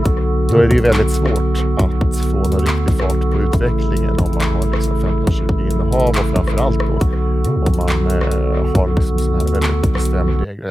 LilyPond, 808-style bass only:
\new Staff \with { instrumentName = "808-style bass" } { \clef bass \time 4/4 \key b \dorian \tempo 4 = 138 b,,4 d16 b,,16 b,,2~ b,,8 | b,,8 b,,4 d,4 b,,4. | a,,4. a,,2~ a,,8 | a,,8 a,,2 a,,4. |
b,,4 d16 b,,16 b,,2~ b,,8 | b,,8 b,,4 d,4 b,,4. | }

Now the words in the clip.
då är det ju väldigt svårt att få någon riktig fart på utvecklingen om man har liksom 15-20 innehav och framförallt då om man eh, har liksom sån här väldigt bestämd regel.